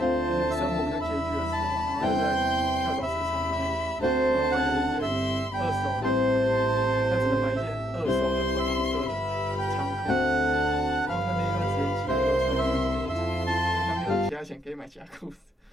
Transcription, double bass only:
0.00 0.96 D2 medium
1.01 1.96 E2 medium
2.02 2.97 E2 medium
3.02 3.96 E2 medium
4.02 4.96 D2 medium
5.01 5.49 G1 medium
5.52 6.00 G1 medium
6.01 7.95 A1 medium
8.05 9.02 C2 medium
9.07 10.03 G1 medium
10.08 11.03 D2 medium
11.09 12.03 G1 medium
12.07 13.03 C2 medium
13.08 14.03 F2 medium
14.08 14.29 G1 medium

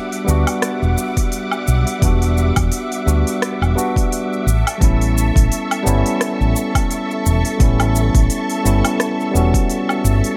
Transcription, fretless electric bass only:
0.28 0.43 D2 medium
0.82 0.94 E1 medium
1.68 1.83 B1 medium
2.02 2.50 E1 loud
2.57 2.69 E1 medium
3.07 3.22 D2 medium
3.61 3.73 E1 medium
4.46 4.62 A1 medium
4.81 5.29 A1 medium
5.36 5.48 A1 medium
5.86 6.02 G1 medium
6.41 6.53 A1 medium
7.26 7.41 E1 medium
7.60 8.08 A1 loud
8.15 8.27 A1 medium
8.65 8.81 G1 medium
9.34 9.50 E1 medium
10.04 10.20 G1 medium

